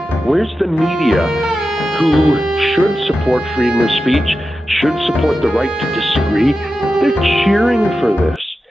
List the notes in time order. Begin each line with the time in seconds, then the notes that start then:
Already playing: F4
0.09 tombak dum, frame drum
0.77 F4, tombak tek, frame drum
1.11 A#4, tombak dum, frame drum
1.44 G#4
1.78 tombak tek, frame drum
2.12 G4, tombak dum, frame drum
2.79 tombak tek, frame drum
3.12 G#4, tombak dum, frame drum
3.46 tombak ka
3.79 tombak tek, frame drum
4.13 tombak dum, frame drum
4.30 tombak ka
4.47 tombak tek
4.64 tombak ka
4.80 F4, tombak tek, frame drum
4.98 tombak ka
5.14 A#4, tombak dum, frame drum
5.42 A#4
5.46 G#4
5.81 tombak tek, frame drum
6.15 G4, tombak dum, frame drum
6.23 G#4
6.30 G4
6.39 G#4
6.47 G4
6.56 G#4
6.64 G4
6.72 G#4
6.79 G4, tombak tek, frame drum
6.86 G#4
6.94 G4
7.15 F4, tombak dum, frame drum
7.85 frame drum
8.17 tombak dum, frame drum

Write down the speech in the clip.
Where's the media who should support freedom of speech, should support the right to disagree? They're cheering for this.